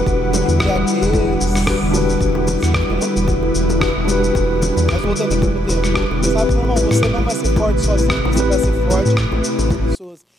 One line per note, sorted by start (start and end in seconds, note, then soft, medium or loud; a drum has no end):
0.00 6.46 D3 medium
0.00 6.46 G3 medium
0.00 1.63 D4 medium
0.00 6.46 E4 medium
0.00 1.64 F#4 medium
0.00 1.65 G4 medium
0.00 1.66 B4 medium
0.00 9.95 B4 medium
0.00 2.17 F#5 medium
0.06 0.43 E1 loud
0.06 kick loud
0.06 high bongo soft
0.06 shaker soft
0.33 high bongo medium
0.33 high conga medium
0.33 low conga medium
0.33 shaker medium
0.48 0.69 E2 medium
0.48 shaker soft
0.60 kick loud
0.60 cross-stick medium
0.60 shaker soft
0.75 0.84 E1 loud
0.75 high bongo soft
0.75 high conga medium
0.88 shaker medium
1.02 1.37 E1 medium
1.02 high bongo medium
1.02 shaker soft
1.14 kick loud
1.14 high conga medium
1.14 shaker soft
1.41 1.78 E1 medium
1.41 high bongo soft
1.41 shaker medium
1.55 cross-stick soft
1.55 high conga medium
1.55 shaker soft
1.66 1.75 D4 medium
1.66 1.76 F#4 medium
1.66 1.76 G4 medium
1.66 1.77 B4 medium
1.66 kick loud
1.66 cross-stick medium
1.66 high bongo medium
1.66 shaker soft
1.83 2.17 E1 medium
1.91 3.77 D4 medium
1.91 3.78 F#4 medium
1.91 high conga medium
1.91 shaker medium
1.95 3.79 G4 medium
1.95 3.81 B4 medium
2.09 high bongo soft
2.09 shaker soft
2.21 2.58 E1 loud
2.21 kick loud
2.21 shaker soft
2.35 high bongo medium
2.47 high conga medium
2.47 low conga medium
2.47 shaker medium
2.63 2.83 E2 medium
2.63 cross-stick soft
2.63 shaker soft
2.74 kick medium
2.74 cross-stick medium
2.74 high bongo soft
2.74 shaker soft
2.90 2.99 E1 medium
2.90 high conga medium
3.02 high bongo medium
3.02 shaker medium
3.16 3.51 E1 medium
3.16 shaker soft
3.28 kick loud
3.28 high conga medium
3.28 shaker soft
3.43 high bongo soft
3.55 3.92 E1 medium
3.55 shaker medium
3.70 high bongo medium
3.70 high conga medium
3.70 shaker soft
3.80 3.89 D4 medium
3.80 3.89 F#4 medium
3.80 3.90 G4 medium
3.80 3.91 B4 medium
3.80 kick loud
3.80 cross-stick loud
3.80 shaker soft
3.97 4.31 E1 medium
4.05 5.91 D4 medium
4.05 5.93 F#4 medium
4.05 high bongo soft
4.05 high conga medium
4.05 shaker medium
4.09 5.93 G4 medium
4.09 5.95 B4 medium
4.24 shaker soft
4.35 4.72 E1 loud
4.35 kick loud
4.35 high bongo medium
4.35 shaker soft
4.62 high conga medium
4.62 low conga medium
4.62 shaker medium
4.77 4.98 E2 medium
4.77 high bongo soft
4.77 shaker soft
4.88 kick loud
4.88 cross-stick medium
4.88 shaker soft
5.04 5.13 E1 loud
5.04 high bongo medium
5.04 high conga medium
5.16 shaker medium
5.30 5.65 E1 medium
5.30 low conga medium
5.30 shaker soft
5.42 kick loud
5.42 high bongo soft
5.42 high conga medium
5.42 shaker soft
5.69 6.06 E1 medium
5.69 high bongo medium
5.69 shaker medium
5.84 cross-stick soft
5.84 high conga medium
5.84 shaker soft
5.94 6.03 D4 medium
5.94 6.04 F#4 medium
5.94 6.04 G4 medium
5.94 6.05 B4 medium
5.94 kick loud
5.94 cross-stick medium
5.94 shaker soft
6.11 6.45 E1 medium
6.11 high bongo soft
6.19 8.06 C4 medium
6.19 8.07 E4 medium
6.23 8.08 G4 medium
6.23 8.09 B4 medium
6.23 high conga medium
6.23 shaker medium
6.38 high bongo medium
6.38 shaker soft
6.49 6.86 A1 loud
6.49 9.95 C3 medium
6.49 9.95 A3 medium
6.49 9.95 E4 medium
6.49 kick loud
6.49 shaker soft
6.64 high bongo soft
6.76 high conga medium
6.76 low conga medium
6.76 shaker medium
6.91 7.12 A2 medium
6.91 cross-stick soft
6.91 high bongo medium
6.91 shaker soft
7.03 kick medium
7.03 cross-stick medium
7.03 shaker soft
7.18 7.27 A1 loud
7.18 high conga medium
7.30 high bongo soft
7.30 shaker medium
7.45 7.79 A1 medium
7.45 shaker soft
7.56 kick loud
7.56 high bongo medium
7.56 high conga medium
7.56 shaker soft
7.83 8.20 A1 medium
7.83 shaker medium
7.98 high bongo soft
7.98 high conga medium
7.98 shaker soft
8.09 8.18 C4 medium
8.09 8.18 E4 medium
8.09 8.19 G4 medium
8.09 8.19 B4 medium
8.09 kick loud
8.09 cross-stick medium
8.09 shaker soft
8.25 8.60 A1 medium
8.25 high bongo medium
8.34 9.95 C4 medium
8.34 9.95 E4 medium
8.34 high conga medium
8.34 shaker medium
8.38 9.95 G4 medium
8.38 9.95 B4 medium
8.52 shaker soft
8.63 9.00 A1 loud
8.63 kick loud
8.63 high bongo soft
8.63 shaker soft
8.90 high bongo medium
8.90 high conga medium
8.90 low conga medium
8.90 shaker medium
9.05 9.26 A2 medium
9.05 shaker soft
9.17 kick medium
9.17 cross-stick medium
9.17 shaker soft
9.32 9.42 A1 medium
9.32 high bongo soft
9.32 high conga medium
9.44 shaker medium
9.59 9.94 A1 medium
9.59 high bongo medium
9.59 shaker soft
9.70 kick medium
9.70 high conga medium
9.70 shaker soft